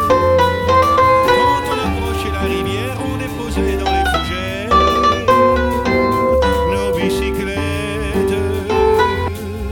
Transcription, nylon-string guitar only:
0.09 0.56 D4 soft
0.09 0.56 F#4 soft
0.09 0.56 A4 medium
0.67 1.24 A2 medium
1.24 1.71 D4 soft
1.24 1.72 F#4 soft
1.24 1.72 A4 medium
1.83 2.39 G2 medium
2.40 2.87 G3 soft
2.40 2.87 B3 soft
2.40 2.87 D4 soft
2.99 3.55 D3 medium
3.56 4.02 G3 soft
3.56 4.02 B3 soft
3.56 4.02 D4 medium
4.14 4.69 E2 medium
4.71 5.17 G3 soft
4.71 5.18 B3 soft
4.71 5.18 E4 medium
5.29 5.84 B2 medium
5.86 6.32 B2 soft
5.86 6.31 G3 medium
5.86 6.32 E4 medium
6.43 6.98 G2 medium
7.00 7.46 G3 medium
7.00 7.46 B3 soft
7.00 7.46 D4 medium
7.57 8.12 D3 medium
8.13 8.59 G3 medium
8.13 8.59 B3 soft
8.13 8.59 D4 medium
8.71 9.26 C3 medium

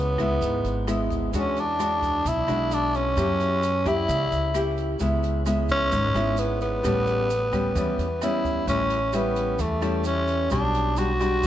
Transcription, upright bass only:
0.00 0.38 C#2 medium
0.42 0.63 G#1 medium
0.64 1.29 G#1 medium
1.33 2.21 E2 medium
2.25 2.46 B1 medium
2.48 3.13 B1 medium
3.17 4.05 F#2 medium
4.09 4.30 C#2 loud
4.31 4.96 C#2 medium
5.00 5.88 C#2 medium
5.92 6.14 G#1 loud
6.14 6.80 G#1 medium
6.84 7.72 A1 medium
7.75 7.97 E2 medium
7.98 8.63 E2 medium
8.67 9.55 A1 loud
9.59 10.47 E2 medium
10.51 11.39 B1 medium

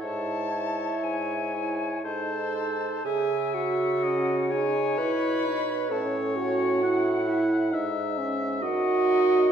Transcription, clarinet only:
0.00 1.87 E5 medium
2.04 3.01 A4 loud
3.05 3.56 G#4 loud
3.54 4.53 F#4 loud
4.51 4.99 G#4 loud
4.98 5.91 B4 loud
5.90 6.38 A4 loud
6.36 7.30 F#4 loud
7.28 7.73 E4 medium
8.62 9.52 F#4 loud

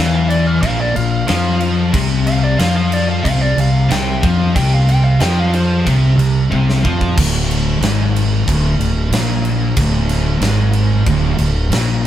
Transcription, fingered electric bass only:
0.00 0.58 E2 medium
0.63 0.93 A#1 medium
0.96 1.26 A#1 medium
1.30 1.90 F2 medium
1.94 2.55 C2 loud
2.59 3.20 F2 medium
3.26 3.55 C2 medium
3.57 3.87 C2 medium
3.91 4.21 C2 loud
4.23 4.53 F2 loud
4.56 5.17 C2 loud
5.21 5.82 F2 loud
5.87 6.17 C2 medium
6.17 6.48 C2 medium
6.52 6.82 C2 loud
6.85 7.15 F2 medium
7.18 7.79 D1 loud
7.80 8.42 G#1 medium
8.48 8.78 D1 loud
8.79 9.09 D1 medium
9.10 9.72 A#1 loud
9.77 10.38 D1 loud
10.40 11.02 G#1 medium
11.06 11.36 D1 medium
11.38 11.69 D1 medium
11.70 12.07 A#1 loud

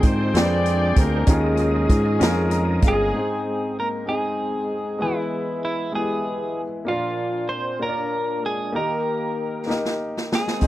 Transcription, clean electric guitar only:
2.88 3.79 G#4 medium
3.80 3.88 A#4 medium
4.09 5.04 G#4 medium
5.02 5.64 E4 medium
5.65 5.95 E4 medium
5.95 6.61 G#4 medium
6.88 7.46 F4 medium
7.49 7.79 C5 medium
7.83 8.45 A#4 medium
8.46 8.76 G#4 medium
8.76 9.96 A#4 medium
10.35 10.67 G#4 medium

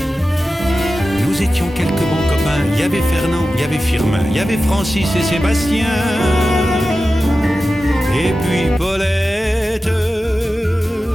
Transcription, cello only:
0.60 1.01 E4 soft
1.00 1.44 D4 soft
1.43 1.85 B3 soft
1.83 2.59 E4 medium
2.57 2.92 D4 soft
2.92 3.65 C4 soft
3.64 4.02 B3 soft
4.00 5.04 A3 soft
5.05 5.42 E4 medium
5.40 5.79 D4 soft
5.80 6.20 B3 medium
6.18 6.92 F#4 medium
6.90 7.24 E4 medium
7.24 7.93 D4 medium
7.91 8.25 C4 soft
8.26 8.77 B3 medium

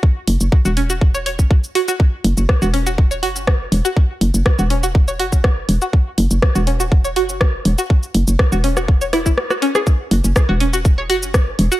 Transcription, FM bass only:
0.28 0.37 F#1 medium
0.41 0.49 F#1 medium
0.65 1.41 E1 medium
1.39 1.48 F#1 loud
2.25 2.34 F#1 medium
2.38 2.46 F#1 medium
2.62 3.24 E1 loud
3.23 3.67 F#1 medium
3.72 3.81 E1 medium
4.21 4.31 F#1 medium
4.34 4.43 F#1 medium
4.59 5.21 E1 medium
5.20 5.64 F#1 medium
5.69 5.78 E1 medium
6.18 6.27 F#1 loud
6.31 6.39 F#1 medium
6.56 7.18 E1 loud
7.16 7.60 F#1 medium
7.66 7.75 E1 medium
8.15 8.24 F#1 medium
8.28 8.36 F#1 medium
8.52 9.27 E1 medium
9.26 9.34 F#1 loud
10.11 10.21 F#1 loud
10.24 10.33 F#1 medium
10.49 11.11 E1 loud
11.10 11.54 F#1 medium
11.59 11.68 E1 medium

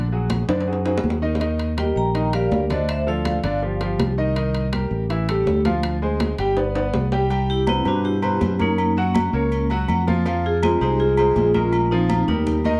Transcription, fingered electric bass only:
0.00 0.43 A#1 medium
0.48 1.00 F#2 medium
1.04 1.90 D#2 medium
1.96 2.48 A#1 medium
2.51 3.38 D2 medium
3.43 3.95 G1 medium
3.98 4.85 C2 medium
4.91 5.42 A1 loud
5.46 6.33 D2 medium
6.38 6.90 G1 medium
6.94 7.80 C2 medium
7.85 8.37 G2 medium
8.41 9.27 F#2 medium
9.33 9.85 C#2 loud
9.88 10.75 F2 medium
10.81 11.32 C2 medium
11.36 12.22 A#1 medium
12.28 12.79 D#2 medium

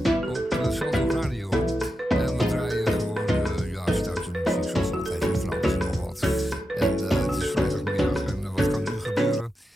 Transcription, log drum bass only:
0.05 0.40 E1 loud
0.52 0.61 E1 loud
0.93 1.28 B1 medium
1.52 1.87 B1 loud
2.11 2.77 C#2 loud
3.29 3.64 C#2 medium
3.88 4.23 G#1 medium
4.76 5.11 F#1 loud
5.22 5.31 F#1 loud
5.64 5.99 C#2 medium
6.23 6.58 C#2 medium
7.11 7.46 B1 loud
7.57 7.67 B1 medium
7.99 8.34 C#2 medium
8.58 8.93 F#1 medium

